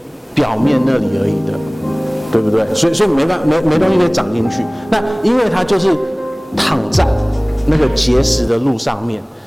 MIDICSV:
0, 0, Header, 1, 5, 480
1, 0, Start_track
1, 0, Key_signature, -4, "major"
1, 0, Tempo, 789474
1, 384, Time_signature, 4, 2, 24, 8
1, 5155, End_track
2, 0, Start_track
2, 0, Title_t, "Soft synth lead"
2, 0, Program_c, 0, 80
2, 393, Note_on_c, 0, 72, 99
2, 605, Note_off_c, 0, 72, 0
2, 633, Note_on_c, 0, 70, 76
2, 845, Note_off_c, 0, 70, 0
2, 874, Note_on_c, 0, 70, 88
2, 1085, Note_off_c, 0, 70, 0
2, 1114, Note_on_c, 0, 72, 82
2, 2285, Note_off_c, 0, 72, 0
2, 2313, Note_on_c, 0, 72, 109
2, 2525, Note_off_c, 0, 72, 0
2, 2552, Note_on_c, 0, 68, 89
2, 3274, Note_on_c, 0, 70, 79
2, 3283, Note_off_c, 0, 68, 0
2, 3486, Note_off_c, 0, 70, 0
2, 3516, Note_on_c, 0, 72, 77
2, 3727, Note_off_c, 0, 72, 0
2, 3755, Note_on_c, 0, 72, 74
2, 3966, Note_off_c, 0, 72, 0
2, 4234, Note_on_c, 0, 72, 98
2, 4446, Note_off_c, 0, 72, 0
2, 4471, Note_on_c, 0, 70, 80
2, 4684, Note_off_c, 0, 70, 0
2, 4712, Note_on_c, 0, 70, 86
2, 4925, Note_off_c, 0, 70, 0
2, 4954, Note_on_c, 0, 72, 82
2, 5155, Note_off_c, 0, 72, 0
2, 5155, End_track
3, 0, Start_track
3, 0, Title_t, "Felt piano"
3, 0, Program_c, 1, 0
3, 361, Note_on_c, 1, 51, 81
3, 371, Note_on_c, 1, 56, 74
3, 381, Note_on_c, 1, 58, 77
3, 391, Note_on_c, 1, 60, 76
3, 402, Note_on_c, 1, 67, 83
3, 504, Control_c, 1, 64, 127
3, 650, Note_off_c, 1, 51, 0
3, 655, Note_off_c, 1, 56, 0
3, 660, Note_off_c, 1, 58, 0
3, 665, Note_off_c, 1, 60, 0
3, 670, Note_off_c, 1, 67, 0
3, 749, Note_on_c, 1, 51, 68
3, 758, Note_on_c, 1, 56, 54
3, 769, Note_on_c, 1, 58, 55
3, 780, Note_on_c, 1, 60, 58
3, 789, Note_on_c, 1, 67, 71
3, 1023, Note_off_c, 1, 51, 0
3, 1028, Note_off_c, 1, 56, 0
3, 1033, Note_off_c, 1, 58, 0
3, 1039, Note_off_c, 1, 60, 0
3, 1044, Note_off_c, 1, 67, 0
3, 1097, Note_on_c, 1, 51, 63
3, 1107, Note_on_c, 1, 56, 51
3, 1118, Note_on_c, 1, 58, 56
3, 1127, Note_on_c, 1, 60, 56
3, 1139, Note_on_c, 1, 67, 70
3, 1826, Note_off_c, 1, 51, 0
3, 1831, Note_off_c, 1, 56, 0
3, 1837, Note_off_c, 1, 58, 0
3, 1841, Note_off_c, 1, 60, 0
3, 1847, Note_off_c, 1, 67, 0
3, 2275, Note_on_c, 1, 44, 82
3, 2284, Note_on_c, 1, 53, 83
3, 2292, Note_on_c, 1, 56, 70
3, 2301, Note_on_c, 1, 60, 76
3, 2309, Note_on_c, 1, 63, 75
3, 2313, Control_c, 1, 64, 0
3, 2317, Note_on_c, 1, 67, 97
3, 2436, Control_c, 1, 64, 127
3, 2567, Note_off_c, 1, 44, 0
3, 2571, Note_off_c, 1, 53, 0
3, 2575, Note_off_c, 1, 56, 0
3, 2580, Note_off_c, 1, 60, 0
3, 2584, Note_off_c, 1, 63, 0
3, 2588, Note_off_c, 1, 67, 0
3, 2665, Note_on_c, 1, 44, 61
3, 2672, Note_on_c, 1, 53, 65
3, 2682, Note_on_c, 1, 56, 61
3, 2689, Note_on_c, 1, 60, 61
3, 2697, Note_on_c, 1, 63, 57
3, 2707, Note_on_c, 1, 79, 78
3, 3399, Note_off_c, 1, 44, 0
3, 3403, Note_off_c, 1, 53, 0
3, 3407, Note_off_c, 1, 56, 0
3, 3411, Note_off_c, 1, 60, 0
3, 3415, Note_off_c, 1, 63, 0
3, 3420, Note_off_c, 1, 79, 0
3, 3964, Note_on_c, 1, 44, 61
3, 3972, Note_on_c, 1, 53, 61
3, 3981, Note_on_c, 1, 56, 56
3, 3988, Note_on_c, 1, 60, 60
3, 3997, Note_on_c, 1, 63, 59
3, 4004, Note_on_c, 1, 67, 72
3, 4166, Note_off_c, 1, 44, 0
3, 4169, Note_off_c, 1, 53, 0
3, 4174, Note_off_c, 1, 56, 0
3, 4178, Note_off_c, 1, 60, 0
3, 4182, Note_off_c, 1, 63, 0
3, 4186, Note_off_c, 1, 67, 0
3, 4213, Note_on_c, 1, 67, 84
3, 4222, Note_on_c, 1, 58, 84
3, 4232, Control_c, 1, 64, 0
3, 4232, Note_on_c, 1, 60, 70
3, 4244, Note_on_c, 1, 63, 73
3, 4254, Note_on_c, 1, 68, 93
3, 4345, Control_c, 1, 64, 127
3, 4773, Note_off_c, 1, 67, 0
3, 4778, Note_off_c, 1, 58, 0
3, 4783, Note_off_c, 1, 60, 0
3, 4788, Note_off_c, 1, 63, 0
3, 4794, Note_off_c, 1, 68, 0
3, 4935, Note_on_c, 1, 67, 65
3, 4944, Note_on_c, 1, 58, 59
3, 4954, Note_on_c, 1, 59, 43
3, 4966, Note_on_c, 1, 63, 59
3, 4975, Note_on_c, 1, 68, 69
3, 4995, Note_on_c, 1, 60, 53
3, 4996, Note_off_c, 1, 59, 0
3, 5155, Note_off_c, 1, 58, 0
3, 5155, Note_off_c, 1, 60, 0
3, 5155, Note_off_c, 1, 63, 0
3, 5155, Note_off_c, 1, 67, 0
3, 5155, Note_off_c, 1, 68, 0
3, 5155, End_track
4, 0, Start_track
4, 0, Title_t, "Upright bass"
4, 0, Program_c, 2, 32
4, 4227, Note_on_c, 2, 32, 96
4, 4921, Note_off_c, 2, 32, 0
4, 4950, Note_on_c, 2, 34, 84
4, 5155, Note_off_c, 2, 34, 0
4, 5155, End_track
5, 0, Start_track
5, 0, Title_t, "Drums"
5, 4223, Note_on_c, 9, 42, 70
5, 4223, Note_on_c, 9, 82, 72
5, 4225, Note_on_c, 9, 36, 109
5, 4284, Note_off_c, 9, 42, 0
5, 4284, Note_off_c, 9, 82, 0
5, 4286, Note_off_c, 9, 36, 0
5, 4364, Note_on_c, 9, 82, 42
5, 4425, Note_off_c, 9, 82, 0
5, 4456, Note_on_c, 9, 82, 44
5, 4517, Note_off_c, 9, 82, 0
5, 4607, Note_on_c, 9, 82, 48
5, 4668, Note_off_c, 9, 82, 0
5, 4709, Note_on_c, 9, 42, 58
5, 4709, Note_on_c, 9, 82, 59
5, 4712, Note_on_c, 9, 38, 107
5, 4769, Note_off_c, 9, 42, 0
5, 4769, Note_off_c, 9, 82, 0
5, 4773, Note_off_c, 9, 38, 0
5, 4835, Note_on_c, 9, 82, 51
5, 4895, Note_off_c, 9, 82, 0
5, 4950, Note_on_c, 9, 82, 39
5, 5011, Note_off_c, 9, 82, 0
5, 5155, End_track
0, 0, End_of_file